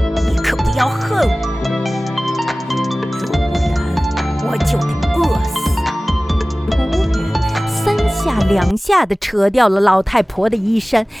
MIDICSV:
0, 0, Header, 1, 7, 480
1, 0, Start_track
1, 0, Key_signature, -1, "minor"
1, 0, Tempo, 422535
1, 1870, Time_signature, 4, 2, 24, 8
1, 9891, End_track
2, 0, Start_track
2, 0, Title_t, "Synth bell"
2, 0, Program_c, 0, 98
2, 429, Note_on_c, 0, 89, 87
2, 880, Note_off_c, 0, 89, 0
2, 912, Note_on_c, 0, 88, 92
2, 1587, Note_off_c, 0, 88, 0
2, 1629, Note_on_c, 0, 86, 74
2, 1857, Note_off_c, 0, 86, 0
2, 2589, Note_on_c, 0, 84, 86
2, 2817, Note_off_c, 0, 84, 0
2, 3551, Note_on_c, 0, 88, 84
2, 3778, Note_off_c, 0, 88, 0
2, 4270, Note_on_c, 0, 89, 83
2, 4721, Note_off_c, 0, 89, 0
2, 4752, Note_on_c, 0, 88, 94
2, 5427, Note_off_c, 0, 88, 0
2, 5472, Note_on_c, 0, 86, 79
2, 5699, Note_off_c, 0, 86, 0
2, 6435, Note_on_c, 0, 84, 81
2, 6660, Note_off_c, 0, 84, 0
2, 6675, Note_on_c, 0, 86, 81
2, 7124, Note_off_c, 0, 86, 0
2, 8109, Note_on_c, 0, 89, 83
2, 8560, Note_off_c, 0, 89, 0
2, 8593, Note_on_c, 0, 88, 92
2, 9268, Note_off_c, 0, 88, 0
2, 9312, Note_on_c, 0, 86, 74
2, 9539, Note_off_c, 0, 86, 0
2, 9891, End_track
3, 0, Start_track
3, 0, Title_t, "Clean electric guitar"
3, 0, Program_c, 1, 27
3, 0, Note_on_c, 1, 76, 105
3, 166, Note_off_c, 1, 76, 0
3, 190, Note_on_c, 1, 76, 88
3, 407, Note_off_c, 1, 76, 0
3, 669, Note_on_c, 1, 81, 80
3, 887, Note_off_c, 1, 81, 0
3, 911, Note_on_c, 1, 79, 96
3, 1362, Note_off_c, 1, 79, 0
3, 1393, Note_on_c, 1, 77, 90
3, 1609, Note_off_c, 1, 77, 0
3, 1877, Note_on_c, 1, 76, 106
3, 2091, Note_off_c, 1, 76, 0
3, 2109, Note_on_c, 1, 79, 75
3, 2454, Note_off_c, 1, 79, 0
3, 2472, Note_on_c, 1, 84, 82
3, 2691, Note_off_c, 1, 84, 0
3, 2711, Note_on_c, 1, 82, 76
3, 3045, Note_off_c, 1, 82, 0
3, 3070, Note_on_c, 1, 84, 81
3, 3287, Note_off_c, 1, 84, 0
3, 3302, Note_on_c, 1, 86, 74
3, 3756, Note_off_c, 1, 86, 0
3, 3789, Note_on_c, 1, 77, 110
3, 4006, Note_off_c, 1, 77, 0
3, 4030, Note_on_c, 1, 77, 85
3, 4247, Note_off_c, 1, 77, 0
3, 4511, Note_on_c, 1, 81, 77
3, 4728, Note_off_c, 1, 81, 0
3, 4751, Note_on_c, 1, 79, 89
3, 5202, Note_off_c, 1, 79, 0
3, 5228, Note_on_c, 1, 77, 83
3, 5446, Note_off_c, 1, 77, 0
3, 5716, Note_on_c, 1, 77, 113
3, 5930, Note_off_c, 1, 77, 0
3, 5948, Note_on_c, 1, 81, 76
3, 6294, Note_off_c, 1, 81, 0
3, 6314, Note_on_c, 1, 84, 89
3, 6533, Note_off_c, 1, 84, 0
3, 6558, Note_on_c, 1, 82, 78
3, 6889, Note_off_c, 1, 82, 0
3, 6906, Note_on_c, 1, 84, 76
3, 7125, Note_off_c, 1, 84, 0
3, 7151, Note_on_c, 1, 86, 80
3, 7601, Note_off_c, 1, 86, 0
3, 7629, Note_on_c, 1, 76, 106
3, 7846, Note_off_c, 1, 76, 0
3, 7871, Note_on_c, 1, 76, 91
3, 8088, Note_off_c, 1, 76, 0
3, 8349, Note_on_c, 1, 81, 79
3, 8567, Note_off_c, 1, 81, 0
3, 8593, Note_on_c, 1, 79, 92
3, 9042, Note_off_c, 1, 79, 0
3, 9073, Note_on_c, 1, 77, 87
3, 9289, Note_off_c, 1, 77, 0
3, 9557, Note_on_c, 1, 76, 104
3, 9771, Note_off_c, 1, 76, 0
3, 9789, Note_on_c, 1, 79, 75
3, 9891, Note_off_c, 1, 79, 0
3, 9891, End_track
4, 0, Start_track
4, 0, Title_t, "Felt piano"
4, 0, Program_c, 2, 0
4, 0, Note_on_c, 2, 57, 74
4, 0, Note_on_c, 2, 64, 77
4, 0, Note_on_c, 2, 69, 64
4, 0, Note_on_c, 2, 73, 62
4, 180, Control_c, 2, 64, 127
4, 1805, Note_off_c, 2, 57, 0
4, 1820, Note_off_c, 2, 69, 0
4, 1826, Note_on_c, 2, 48, 68
4, 1835, Note_off_c, 2, 73, 0
4, 1850, Note_off_c, 2, 64, 0
4, 1855, Note_on_c, 2, 55, 65
4, 1885, Control_c, 2, 64, 0
4, 1885, Note_on_c, 2, 64, 63
4, 1914, Note_on_c, 2, 72, 73
4, 2078, Control_c, 2, 64, 127
4, 3023, Note_off_c, 2, 48, 0
4, 3038, Note_off_c, 2, 55, 0
4, 3042, Note_on_c, 2, 48, 52
4, 3053, Note_off_c, 2, 64, 0
4, 3057, Note_on_c, 2, 55, 49
4, 3068, Note_off_c, 2, 72, 0
4, 3072, Note_on_c, 2, 64, 45
4, 3087, Note_on_c, 2, 72, 54
4, 3748, Note_on_c, 2, 50, 79
4, 3776, Note_off_c, 2, 48, 0
4, 3778, Note_on_c, 2, 57, 64
4, 3783, Note_off_c, 2, 55, 0
4, 3791, Note_off_c, 2, 64, 0
4, 3798, Note_off_c, 2, 72, 0
4, 3804, Control_c, 2, 64, 0
4, 3807, Note_on_c, 2, 65, 64
4, 3837, Note_on_c, 2, 74, 74
4, 3977, Control_c, 2, 64, 127
4, 7563, Note_off_c, 2, 50, 0
4, 7563, Note_off_c, 2, 57, 0
4, 7580, Note_on_c, 2, 57, 71
4, 7593, Note_off_c, 2, 65, 0
4, 7608, Note_off_c, 2, 74, 0
4, 7609, Note_on_c, 2, 69, 63
4, 7639, Note_on_c, 2, 73, 62
4, 7645, Control_c, 2, 64, 0
4, 7668, Note_on_c, 2, 64, 74
4, 7858, Control_c, 2, 64, 127
4, 9486, Note_off_c, 2, 57, 0
4, 9501, Note_off_c, 2, 69, 0
4, 9505, Note_on_c, 2, 48, 70
4, 9516, Note_off_c, 2, 73, 0
4, 9531, Note_off_c, 2, 64, 0
4, 9535, Note_on_c, 2, 55, 68
4, 9564, Control_c, 2, 64, 0
4, 9564, Note_on_c, 2, 64, 62
4, 9594, Note_on_c, 2, 72, 75
4, 9781, Control_c, 2, 64, 127
4, 9891, Note_off_c, 2, 48, 0
4, 9891, Note_off_c, 2, 55, 0
4, 9891, Note_off_c, 2, 64, 0
4, 9891, Note_off_c, 2, 72, 0
4, 9891, End_track
5, 0, Start_track
5, 0, Title_t, "String section"
5, 0, Program_c, 3, 48
5, 0, Note_on_c, 3, 49, 79
5, 0, Note_on_c, 3, 52, 75
5, 0, Note_on_c, 3, 57, 74
5, 0, Note_on_c, 3, 64, 89
5, 1824, Note_off_c, 3, 57, 0
5, 1850, Note_off_c, 3, 49, 0
5, 1867, Note_on_c, 3, 55, 75
5, 1868, Note_on_c, 3, 48, 80
5, 3751, Note_off_c, 3, 52, 0
5, 3751, Note_off_c, 3, 64, 0
5, 3769, Note_off_c, 3, 55, 0
5, 3770, Note_off_c, 3, 48, 0
5, 3790, Note_on_c, 3, 50, 79
5, 3790, Note_on_c, 3, 57, 74
5, 3790, Note_on_c, 3, 65, 85
5, 3791, Note_on_c, 3, 53, 74
5, 7591, Note_off_c, 3, 65, 0
5, 7592, Note_off_c, 3, 50, 0
5, 7592, Note_off_c, 3, 53, 0
5, 7628, Note_on_c, 3, 49, 80
5, 7628, Note_on_c, 3, 52, 77
5, 7629, Note_on_c, 3, 64, 90
5, 9504, Note_off_c, 3, 57, 0
5, 9530, Note_off_c, 3, 49, 0
5, 9549, Note_on_c, 3, 48, 80
5, 9550, Note_on_c, 3, 55, 76
5, 9891, Note_off_c, 3, 48, 0
5, 9891, Note_off_c, 3, 52, 0
5, 9891, Note_off_c, 3, 55, 0
5, 9891, Note_off_c, 3, 64, 0
5, 9891, End_track
6, 0, Start_track
6, 0, Title_t, "808-style bass"
6, 0, Program_c, 4, 38
6, 0, Note_on_c, 4, 33, 110
6, 179, Note_off_c, 4, 33, 0
6, 188, Note_on_c, 4, 33, 106
6, 311, Note_off_c, 4, 33, 0
6, 316, Note_on_c, 4, 33, 108
6, 557, Note_on_c, 4, 34, 99
6, 574, Note_off_c, 4, 33, 0
6, 661, Note_off_c, 4, 34, 0
6, 668, Note_on_c, 4, 45, 111
6, 1360, Note_off_c, 4, 45, 0
6, 1390, Note_on_c, 4, 33, 111
6, 1850, Note_off_c, 4, 33, 0
6, 3790, Note_on_c, 4, 38, 115
6, 4020, Note_off_c, 4, 38, 0
6, 4030, Note_on_c, 4, 38, 109
6, 4397, Note_on_c, 4, 40, 103
6, 4414, Note_off_c, 4, 38, 0
6, 4504, Note_off_c, 4, 40, 0
6, 4509, Note_on_c, 4, 38, 106
6, 4970, Note_off_c, 4, 38, 0
6, 5230, Note_on_c, 4, 50, 109
6, 5596, Note_on_c, 4, 36, 101
6, 5613, Note_off_c, 4, 50, 0
6, 5704, Note_off_c, 4, 36, 0
6, 5710, Note_on_c, 4, 38, 114
6, 5940, Note_off_c, 4, 38, 0
6, 5949, Note_on_c, 4, 38, 103
6, 6180, Note_off_c, 4, 38, 0
6, 6429, Note_on_c, 4, 38, 110
6, 6659, Note_off_c, 4, 38, 0
6, 6910, Note_on_c, 4, 38, 102
6, 7140, Note_off_c, 4, 38, 0
6, 7150, Note_on_c, 4, 38, 114
6, 7611, Note_off_c, 4, 38, 0
6, 7630, Note_on_c, 4, 33, 113
6, 7860, Note_off_c, 4, 33, 0
6, 7869, Note_on_c, 4, 33, 107
6, 8236, Note_on_c, 4, 45, 102
6, 8253, Note_off_c, 4, 33, 0
6, 8343, Note_off_c, 4, 45, 0
6, 8349, Note_on_c, 4, 45, 104
6, 9040, Note_off_c, 4, 45, 0
6, 9070, Note_on_c, 4, 33, 109
6, 9530, Note_off_c, 4, 33, 0
6, 9549, Note_on_c, 4, 36, 114
6, 9779, Note_off_c, 4, 36, 0
6, 9788, Note_on_c, 4, 36, 109
6, 9891, Note_off_c, 4, 36, 0
6, 9891, End_track
7, 0, Start_track
7, 0, Title_t, "Drums"
7, 188, Note_on_c, 9, 36, 99
7, 188, Note_on_c, 9, 46, 71
7, 301, Note_off_c, 9, 46, 0
7, 302, Note_off_c, 9, 36, 0
7, 316, Note_on_c, 9, 36, 101
7, 427, Note_on_c, 9, 42, 79
7, 430, Note_off_c, 9, 36, 0
7, 540, Note_off_c, 9, 42, 0
7, 668, Note_on_c, 9, 36, 92
7, 669, Note_on_c, 9, 42, 46
7, 749, Note_off_c, 9, 42, 0
7, 749, Note_on_c, 9, 42, 58
7, 782, Note_off_c, 9, 36, 0
7, 829, Note_off_c, 9, 42, 0
7, 829, Note_on_c, 9, 42, 73
7, 909, Note_off_c, 9, 42, 0
7, 909, Note_on_c, 9, 39, 122
7, 909, Note_on_c, 9, 42, 81
7, 1023, Note_off_c, 9, 39, 0
7, 1023, Note_off_c, 9, 42, 0
7, 1149, Note_on_c, 9, 42, 84
7, 1263, Note_off_c, 9, 42, 0
7, 1390, Note_on_c, 9, 36, 104
7, 1390, Note_on_c, 9, 42, 76
7, 1503, Note_off_c, 9, 36, 0
7, 1504, Note_off_c, 9, 42, 0
7, 1627, Note_on_c, 9, 42, 76
7, 1741, Note_off_c, 9, 42, 0
7, 1869, Note_on_c, 9, 42, 82
7, 1982, Note_off_c, 9, 42, 0
7, 2109, Note_on_c, 9, 46, 70
7, 2222, Note_off_c, 9, 46, 0
7, 2347, Note_on_c, 9, 42, 77
7, 2460, Note_off_c, 9, 42, 0
7, 2589, Note_on_c, 9, 42, 44
7, 2669, Note_off_c, 9, 42, 0
7, 2669, Note_on_c, 9, 42, 61
7, 2750, Note_off_c, 9, 42, 0
7, 2750, Note_on_c, 9, 42, 72
7, 2829, Note_off_c, 9, 42, 0
7, 2829, Note_on_c, 9, 39, 117
7, 2829, Note_on_c, 9, 42, 49
7, 2943, Note_off_c, 9, 39, 0
7, 2943, Note_off_c, 9, 42, 0
7, 2956, Note_on_c, 9, 42, 83
7, 3069, Note_off_c, 9, 42, 0
7, 3069, Note_on_c, 9, 42, 70
7, 3150, Note_off_c, 9, 42, 0
7, 3150, Note_on_c, 9, 42, 69
7, 3230, Note_off_c, 9, 42, 0
7, 3230, Note_on_c, 9, 42, 71
7, 3311, Note_off_c, 9, 42, 0
7, 3311, Note_on_c, 9, 42, 75
7, 3424, Note_off_c, 9, 42, 0
7, 3438, Note_on_c, 9, 37, 105
7, 3550, Note_on_c, 9, 42, 48
7, 3551, Note_off_c, 9, 37, 0
7, 3631, Note_off_c, 9, 42, 0
7, 3631, Note_on_c, 9, 42, 63
7, 3678, Note_on_c, 9, 37, 75
7, 3710, Note_off_c, 9, 42, 0
7, 3710, Note_on_c, 9, 42, 84
7, 3790, Note_off_c, 9, 42, 0
7, 3790, Note_on_c, 9, 36, 119
7, 3790, Note_on_c, 9, 42, 82
7, 3792, Note_off_c, 9, 37, 0
7, 3904, Note_off_c, 9, 36, 0
7, 3904, Note_off_c, 9, 42, 0
7, 4030, Note_on_c, 9, 36, 97
7, 4030, Note_on_c, 9, 46, 69
7, 4143, Note_off_c, 9, 36, 0
7, 4143, Note_off_c, 9, 46, 0
7, 4158, Note_on_c, 9, 36, 100
7, 4268, Note_on_c, 9, 42, 77
7, 4271, Note_off_c, 9, 36, 0
7, 4382, Note_off_c, 9, 42, 0
7, 4509, Note_on_c, 9, 36, 88
7, 4511, Note_on_c, 9, 42, 43
7, 4591, Note_off_c, 9, 42, 0
7, 4591, Note_on_c, 9, 42, 58
7, 4623, Note_off_c, 9, 36, 0
7, 4670, Note_off_c, 9, 42, 0
7, 4670, Note_on_c, 9, 42, 72
7, 4750, Note_off_c, 9, 42, 0
7, 4750, Note_on_c, 9, 39, 118
7, 4750, Note_on_c, 9, 42, 77
7, 4864, Note_off_c, 9, 39, 0
7, 4864, Note_off_c, 9, 42, 0
7, 4990, Note_on_c, 9, 42, 83
7, 5103, Note_off_c, 9, 42, 0
7, 5230, Note_on_c, 9, 42, 76
7, 5231, Note_on_c, 9, 36, 107
7, 5344, Note_off_c, 9, 36, 0
7, 5344, Note_off_c, 9, 42, 0
7, 5468, Note_on_c, 9, 42, 77
7, 5582, Note_off_c, 9, 42, 0
7, 5710, Note_on_c, 9, 36, 119
7, 5710, Note_on_c, 9, 42, 81
7, 5823, Note_off_c, 9, 36, 0
7, 5823, Note_off_c, 9, 42, 0
7, 5949, Note_on_c, 9, 36, 96
7, 5949, Note_on_c, 9, 42, 70
7, 6062, Note_off_c, 9, 42, 0
7, 6063, Note_off_c, 9, 36, 0
7, 6077, Note_on_c, 9, 36, 101
7, 6187, Note_on_c, 9, 42, 78
7, 6191, Note_off_c, 9, 36, 0
7, 6300, Note_off_c, 9, 42, 0
7, 6428, Note_on_c, 9, 42, 71
7, 6429, Note_on_c, 9, 36, 92
7, 6541, Note_off_c, 9, 42, 0
7, 6543, Note_off_c, 9, 36, 0
7, 6670, Note_on_c, 9, 39, 113
7, 6670, Note_on_c, 9, 42, 76
7, 6783, Note_off_c, 9, 39, 0
7, 6783, Note_off_c, 9, 42, 0
7, 6909, Note_on_c, 9, 42, 84
7, 6910, Note_on_c, 9, 36, 100
7, 7023, Note_off_c, 9, 42, 0
7, 7024, Note_off_c, 9, 36, 0
7, 7150, Note_on_c, 9, 36, 102
7, 7150, Note_on_c, 9, 42, 47
7, 7264, Note_off_c, 9, 36, 0
7, 7264, Note_off_c, 9, 42, 0
7, 7277, Note_on_c, 9, 37, 101
7, 7277, Note_on_c, 9, 42, 79
7, 7388, Note_off_c, 9, 42, 0
7, 7388, Note_on_c, 9, 42, 80
7, 7391, Note_off_c, 9, 37, 0
7, 7501, Note_off_c, 9, 42, 0
7, 7629, Note_on_c, 9, 36, 124
7, 7630, Note_on_c, 9, 42, 85
7, 7743, Note_off_c, 9, 36, 0
7, 7743, Note_off_c, 9, 42, 0
7, 7869, Note_on_c, 9, 36, 97
7, 7869, Note_on_c, 9, 46, 69
7, 7982, Note_off_c, 9, 36, 0
7, 7982, Note_off_c, 9, 46, 0
7, 7997, Note_on_c, 9, 36, 99
7, 8107, Note_on_c, 9, 42, 76
7, 8111, Note_off_c, 9, 36, 0
7, 8221, Note_off_c, 9, 42, 0
7, 8349, Note_on_c, 9, 36, 91
7, 8349, Note_on_c, 9, 42, 45
7, 8429, Note_off_c, 9, 42, 0
7, 8429, Note_on_c, 9, 42, 59
7, 8462, Note_off_c, 9, 36, 0
7, 8509, Note_off_c, 9, 42, 0
7, 8509, Note_on_c, 9, 42, 74
7, 8589, Note_off_c, 9, 42, 0
7, 8589, Note_on_c, 9, 39, 120
7, 8589, Note_on_c, 9, 42, 78
7, 8703, Note_off_c, 9, 39, 0
7, 8703, Note_off_c, 9, 42, 0
7, 8828, Note_on_c, 9, 42, 83
7, 8942, Note_off_c, 9, 42, 0
7, 9070, Note_on_c, 9, 36, 100
7, 9070, Note_on_c, 9, 42, 74
7, 9183, Note_off_c, 9, 36, 0
7, 9184, Note_off_c, 9, 42, 0
7, 9307, Note_on_c, 9, 42, 79
7, 9421, Note_off_c, 9, 42, 0
7, 9549, Note_on_c, 9, 36, 118
7, 9549, Note_on_c, 9, 42, 83
7, 9662, Note_off_c, 9, 42, 0
7, 9663, Note_off_c, 9, 36, 0
7, 9788, Note_on_c, 9, 36, 97
7, 9788, Note_on_c, 9, 46, 73
7, 9891, Note_off_c, 9, 36, 0
7, 9891, Note_off_c, 9, 46, 0
7, 9891, End_track
0, 0, End_of_file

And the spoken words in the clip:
你可不要恨我。若不然，我就得饿死。’”仆人三下两下地扯掉了老太婆的衣衫，